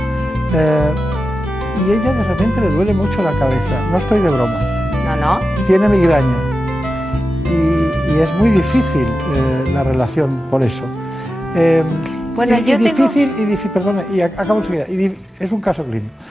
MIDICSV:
0, 0, Header, 1, 6, 480
1, 0, Start_track
1, 0, Key_signature, 0, "major"
1, 0, Tempo, 633580
1, 1805, Time_signature, 4, 2, 24, 8
1, 11166, End_track
2, 0, Start_track
2, 0, Title_t, "Mandolin"
2, 0, Program_c, 0, 25
2, 265, Note_on_c, 0, 72, 70
2, 365, Note_off_c, 0, 72, 0
2, 503, Note_on_c, 0, 74, 71
2, 603, Note_off_c, 0, 74, 0
2, 732, Note_on_c, 0, 76, 85
2, 838, Note_off_c, 0, 76, 0
2, 845, Note_on_c, 0, 74, 81
2, 971, Note_off_c, 0, 74, 0
2, 1219, Note_on_c, 0, 72, 78
2, 1446, Note_off_c, 0, 72, 0
2, 1804, Note_on_c, 0, 71, 85
2, 1930, Note_off_c, 0, 71, 0
2, 2182, Note_on_c, 0, 74, 79
2, 2282, Note_off_c, 0, 74, 0
2, 2416, Note_on_c, 0, 76, 79
2, 2519, Note_off_c, 0, 76, 0
2, 2657, Note_on_c, 0, 77, 77
2, 2768, Note_off_c, 0, 77, 0
2, 2768, Note_on_c, 0, 76, 74
2, 2891, Note_off_c, 0, 76, 0
2, 3143, Note_on_c, 0, 74, 81
2, 3242, Note_off_c, 0, 74, 0
2, 3251, Note_on_c, 0, 74, 80
2, 3372, Note_off_c, 0, 74, 0
2, 3488, Note_on_c, 0, 71, 70
2, 3610, Note_off_c, 0, 71, 0
2, 3730, Note_on_c, 0, 69, 83
2, 3851, Note_off_c, 0, 69, 0
2, 4101, Note_on_c, 0, 72, 77
2, 4200, Note_off_c, 0, 72, 0
2, 4335, Note_on_c, 0, 74, 67
2, 4436, Note_off_c, 0, 74, 0
2, 4576, Note_on_c, 0, 76, 93
2, 4685, Note_off_c, 0, 76, 0
2, 4685, Note_on_c, 0, 74, 81
2, 4808, Note_off_c, 0, 74, 0
2, 5058, Note_on_c, 0, 72, 81
2, 5283, Note_off_c, 0, 72, 0
2, 5644, Note_on_c, 0, 72, 94
2, 5767, Note_off_c, 0, 72, 0
2, 6007, Note_on_c, 0, 74, 78
2, 6111, Note_off_c, 0, 74, 0
2, 6252, Note_on_c, 0, 76, 77
2, 6354, Note_off_c, 0, 76, 0
2, 6485, Note_on_c, 0, 77, 82
2, 6585, Note_off_c, 0, 77, 0
2, 6588, Note_on_c, 0, 76, 77
2, 6718, Note_off_c, 0, 76, 0
2, 6968, Note_on_c, 0, 74, 88
2, 7067, Note_off_c, 0, 74, 0
2, 7076, Note_on_c, 0, 74, 82
2, 7203, Note_off_c, 0, 74, 0
2, 7314, Note_on_c, 0, 72, 72
2, 7442, Note_off_c, 0, 72, 0
2, 11166, End_track
3, 0, Start_track
3, 0, Title_t, "Flugelhorn"
3, 0, Program_c, 1, 56
3, 0, Note_on_c, 1, 72, 104
3, 378, Note_off_c, 1, 72, 0
3, 385, Note_on_c, 1, 71, 96
3, 874, Note_on_c, 1, 69, 101
3, 886, Note_off_c, 1, 71, 0
3, 1100, Note_off_c, 1, 69, 0
3, 1109, Note_on_c, 1, 67, 85
3, 1353, Note_on_c, 1, 74, 95
3, 1364, Note_off_c, 1, 67, 0
3, 1833, Note_on_c, 1, 72, 104
3, 1845, Note_off_c, 1, 74, 0
3, 2099, Note_off_c, 1, 72, 0
3, 2305, Note_on_c, 1, 71, 105
3, 2787, Note_on_c, 1, 69, 107
3, 2798, Note_off_c, 1, 71, 0
3, 3024, Note_on_c, 1, 67, 88
3, 3035, Note_off_c, 1, 69, 0
3, 3253, Note_off_c, 1, 67, 0
3, 3265, Note_on_c, 1, 76, 111
3, 3743, Note_on_c, 1, 74, 96
3, 3755, Note_off_c, 1, 76, 0
3, 4219, Note_on_c, 1, 72, 107
3, 4230, Note_off_c, 1, 74, 0
3, 4700, Note_on_c, 1, 71, 110
3, 4711, Note_off_c, 1, 72, 0
3, 4939, Note_on_c, 1, 69, 98
3, 4951, Note_off_c, 1, 71, 0
3, 5169, Note_off_c, 1, 69, 0
3, 5179, Note_on_c, 1, 76, 100
3, 5430, Note_off_c, 1, 76, 0
3, 5658, Note_on_c, 1, 74, 113
3, 6378, Note_on_c, 1, 72, 92
3, 6390, Note_off_c, 1, 74, 0
3, 7057, Note_on_c, 1, 74, 78
3, 7068, Note_off_c, 1, 72, 0
3, 7130, Note_on_c, 1, 72, 70
3, 7141, Note_off_c, 1, 74, 0
3, 7208, Note_on_c, 1, 71, 75
3, 7219, Note_off_c, 1, 72, 0
3, 7272, Note_on_c, 1, 72, 61
3, 7283, Note_off_c, 1, 71, 0
3, 7326, Note_off_c, 1, 72, 0
3, 7570, Note_on_c, 1, 64, 70
3, 7688, Note_off_c, 1, 64, 0
3, 7705, Note_on_c, 1, 65, 69
3, 8060, Note_on_c, 1, 67, 77
3, 8071, Note_off_c, 1, 65, 0
3, 8294, Note_on_c, 1, 69, 77
3, 8306, Note_off_c, 1, 67, 0
3, 8528, Note_off_c, 1, 69, 0
3, 8545, Note_on_c, 1, 67, 90
3, 9024, Note_on_c, 1, 64, 74
3, 9035, Note_off_c, 1, 67, 0
3, 9387, Note_off_c, 1, 64, 0
3, 9503, Note_on_c, 1, 64, 72
3, 9618, Note_off_c, 1, 64, 0
3, 9639, Note_on_c, 1, 65, 75
3, 9992, Note_on_c, 1, 67, 78
3, 10003, Note_off_c, 1, 65, 0
3, 10220, Note_off_c, 1, 67, 0
3, 10226, Note_on_c, 1, 69, 75
3, 10442, Note_off_c, 1, 69, 0
3, 10468, Note_on_c, 1, 67, 77
3, 10721, Note_off_c, 1, 67, 0
3, 10945, Note_on_c, 1, 64, 77
3, 11166, Note_off_c, 1, 64, 0
3, 11166, End_track
4, 0, Start_track
4, 0, Title_t, "Reed electric piano"
4, 0, Program_c, 2, 4
4, 0, Note_on_c, 2, 57, 60
4, 0, Note_on_c, 2, 60, 63
4, 0, Note_on_c, 2, 64, 57
4, 23, Control_c, 2, 64, 127
4, 1286, Note_off_c, 2, 57, 0
4, 1294, Note_off_c, 2, 64, 0
4, 1301, Note_off_c, 2, 60, 0
4, 1313, Note_on_c, 2, 57, 47
4, 1321, Note_on_c, 2, 64, 44
4, 1331, Note_on_c, 2, 72, 52
4, 1791, Note_on_c, 2, 55, 60
4, 1799, Note_off_c, 2, 57, 0
4, 1803, Note_off_c, 2, 64, 0
4, 1806, Note_on_c, 2, 65, 56
4, 1807, Note_off_c, 2, 72, 0
4, 1816, Control_c, 2, 64, 0
4, 1823, Note_on_c, 2, 83, 68
4, 1963, Control_c, 2, 64, 127
4, 3685, Note_off_c, 2, 55, 0
4, 3692, Note_off_c, 2, 65, 0
4, 3701, Note_off_c, 2, 83, 0
4, 3709, Note_on_c, 2, 57, 62
4, 3723, Note_on_c, 2, 64, 52
4, 3731, Control_c, 2, 64, 0
4, 3737, Note_on_c, 2, 71, 59
4, 3783, Note_off_c, 2, 71, 0
4, 3789, Note_on_c, 2, 60, 70
4, 3871, Control_c, 2, 64, 127
4, 5602, Note_off_c, 2, 57, 0
4, 5609, Note_off_c, 2, 64, 0
4, 5619, Note_off_c, 2, 60, 0
4, 5628, Note_on_c, 2, 60, 62
4, 5642, Note_on_c, 2, 65, 64
4, 5648, Control_c, 2, 64, 0
4, 5657, Note_on_c, 2, 74, 72
4, 5783, Control_c, 2, 64, 127
4, 7523, Note_off_c, 2, 60, 0
4, 7530, Note_off_c, 2, 65, 0
4, 7538, Note_off_c, 2, 74, 0
4, 7567, Control_c, 2, 64, 0
4, 11166, End_track
5, 0, Start_track
5, 0, Title_t, "Steel-string acoustic guitar"
5, 0, Program_c, 3, 25
5, 0, Note_on_c, 3, 57, 73
5, 0, Note_on_c, 3, 60, 62
5, 0, Note_on_c, 3, 69, 67
5, 128, Note_off_c, 3, 60, 0
5, 131, Note_on_c, 3, 60, 52
5, 368, Note_off_c, 3, 57, 0
5, 371, Note_on_c, 3, 55, 73
5, 393, Note_off_c, 3, 69, 0
5, 612, Note_on_c, 3, 64, 58
5, 848, Note_on_c, 3, 48, 68
5, 1086, Note_on_c, 3, 69, 61
5, 1329, Note_off_c, 3, 55, 0
5, 1332, Note_on_c, 3, 55, 69
5, 1565, Note_off_c, 3, 64, 0
5, 1574, Note_on_c, 3, 64, 66
5, 1804, Note_off_c, 3, 55, 0
5, 1807, Note_on_c, 3, 55, 93
5, 1858, Note_off_c, 3, 69, 0
5, 1859, Note_off_c, 3, 48, 0
5, 1860, Note_off_c, 3, 60, 0
5, 1862, Note_off_c, 3, 64, 0
5, 2048, Note_on_c, 3, 62, 56
5, 2279, Note_off_c, 3, 62, 0
5, 2288, Note_on_c, 3, 62, 67
5, 2529, Note_on_c, 3, 65, 56
5, 2763, Note_off_c, 3, 55, 0
5, 2766, Note_on_c, 3, 55, 76
5, 3004, Note_on_c, 3, 71, 65
5, 3235, Note_off_c, 3, 62, 0
5, 3244, Note_on_c, 3, 62, 78
5, 3472, Note_off_c, 3, 65, 0
5, 3481, Note_on_c, 3, 65, 68
5, 3774, Note_off_c, 3, 65, 0
5, 3775, Note_off_c, 3, 62, 0
5, 3775, Note_off_c, 3, 71, 0
5, 3966, Note_on_c, 3, 60, 52
5, 4211, Note_off_c, 3, 55, 0
5, 4214, Note_on_c, 3, 55, 78
5, 4451, Note_on_c, 3, 64, 67
5, 4691, Note_on_c, 3, 48, 70
5, 4934, Note_on_c, 3, 69, 66
5, 5162, Note_off_c, 3, 55, 0
5, 5171, Note_on_c, 3, 55, 80
5, 5402, Note_off_c, 3, 64, 0
5, 5411, Note_on_c, 3, 64, 67
5, 5652, Note_on_c, 3, 50, 81
5, 5697, Note_off_c, 3, 48, 0
5, 5697, Note_off_c, 3, 55, 0
5, 5697, Note_off_c, 3, 64, 0
5, 5887, Note_off_c, 3, 60, 0
5, 5890, Note_on_c, 3, 60, 62
5, 6122, Note_on_c, 3, 57, 75
5, 6368, Note_on_c, 3, 65, 60
5, 6594, Note_off_c, 3, 50, 0
5, 6603, Note_on_c, 3, 50, 72
5, 6843, Note_off_c, 3, 69, 0
5, 6846, Note_on_c, 3, 69, 61
5, 7081, Note_off_c, 3, 57, 0
5, 7084, Note_on_c, 3, 57, 73
5, 7317, Note_off_c, 3, 65, 0
5, 7326, Note_on_c, 3, 65, 63
5, 7564, Note_on_c, 3, 48, 65
5, 7614, Note_off_c, 3, 50, 0
5, 7616, Note_off_c, 3, 65, 0
5, 7803, Note_off_c, 3, 60, 0
5, 7806, Note_on_c, 3, 60, 41
5, 8040, Note_off_c, 3, 57, 0
5, 8043, Note_on_c, 3, 55, 54
5, 8066, Note_off_c, 3, 69, 0
5, 8282, Note_on_c, 3, 64, 44
5, 8504, Note_off_c, 3, 48, 0
5, 8513, Note_on_c, 3, 48, 59
5, 8773, Note_on_c, 3, 69, 50
5, 9002, Note_off_c, 3, 55, 0
5, 9005, Note_on_c, 3, 55, 53
5, 9477, Note_off_c, 3, 55, 0
5, 9480, Note_on_c, 3, 55, 68
5, 9534, Note_off_c, 3, 48, 0
5, 9539, Note_off_c, 3, 64, 0
5, 9541, Note_off_c, 3, 60, 0
5, 9544, Note_off_c, 3, 69, 0
5, 9732, Note_on_c, 3, 62, 41
5, 9966, Note_off_c, 3, 62, 0
5, 9975, Note_on_c, 3, 62, 57
5, 10454, Note_off_c, 3, 55, 0
5, 10457, Note_on_c, 3, 55, 55
5, 10705, Note_on_c, 3, 71, 48
5, 10925, Note_off_c, 3, 62, 0
5, 10934, Note_on_c, 3, 62, 55
5, 11166, Note_off_c, 3, 55, 0
5, 11166, Note_off_c, 3, 62, 0
5, 11166, Note_off_c, 3, 71, 0
5, 11166, End_track
6, 0, Start_track
6, 0, Title_t, "Fingered electric bass"
6, 0, Program_c, 4, 33
6, 0, Note_on_c, 4, 36, 99
6, 192, Note_off_c, 4, 36, 0
6, 259, Note_on_c, 4, 35, 82
6, 456, Note_off_c, 4, 35, 0
6, 604, Note_on_c, 4, 36, 92
6, 1534, Note_off_c, 4, 36, 0
6, 1562, Note_on_c, 4, 29, 96
6, 1760, Note_off_c, 4, 29, 0
6, 1807, Note_on_c, 4, 31, 99
6, 2111, Note_off_c, 4, 31, 0
6, 2176, Note_on_c, 4, 29, 84
6, 2373, Note_off_c, 4, 29, 0
6, 2524, Note_on_c, 4, 31, 92
6, 3452, Note_off_c, 4, 31, 0
6, 3490, Note_on_c, 4, 35, 98
6, 3684, Note_off_c, 4, 35, 0
6, 3727, Note_on_c, 4, 36, 114
6, 4030, Note_off_c, 4, 36, 0
6, 4096, Note_on_c, 4, 35, 83
6, 4291, Note_off_c, 4, 35, 0
6, 4449, Note_on_c, 4, 36, 97
6, 5373, Note_off_c, 4, 36, 0
6, 5400, Note_on_c, 4, 36, 94
6, 5596, Note_off_c, 4, 36, 0
6, 5644, Note_on_c, 4, 38, 112
6, 5947, Note_off_c, 4, 38, 0
6, 6014, Note_on_c, 4, 36, 74
6, 6209, Note_off_c, 4, 36, 0
6, 6364, Note_on_c, 4, 38, 90
6, 7051, Note_off_c, 4, 38, 0
6, 7080, Note_on_c, 4, 38, 81
6, 7188, Note_off_c, 4, 38, 0
6, 7323, Note_on_c, 4, 41, 83
6, 7429, Note_off_c, 4, 41, 0
6, 7455, Note_on_c, 4, 38, 89
6, 7542, Note_off_c, 4, 38, 0
6, 11166, End_track
0, 0, End_of_file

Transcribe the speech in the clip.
Eh, y ella de repente le duele mucho la cabeza. No estoy de broma. No, no. Tiene migraña. Y, es muy difícil eh, la relación por eso. Em, bueno, y, yo difícil, y difícil, perdone, y acabo enseguida, y es un caso clínico.